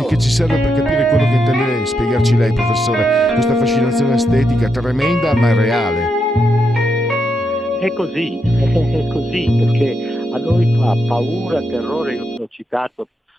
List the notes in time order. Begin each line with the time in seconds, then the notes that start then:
Already playing: E4
0.01 G4 A4
0.06 B4 C5
0.11 A#1 G#3 A#3 C#4 F4
0.50 C#4
0.86 D#4
1.15 A#2
1.19 F4
1.54 G#4
2.18 A#2
2.59 F4
2.94 D#4
3.23 F2
3.29 A#3
4.27 A#1 G#3 A#3 C#4 F4
5.02 C#5
5.32 A#2
5.37 A#4
5.72 G#4
6.35 A#2
6.76 A#4
7.10 C#5
7.40 F2
8.44 A#1 G#3 A#3 C#4 F4
9.47 A#2
10.50 A#2
11.55 F2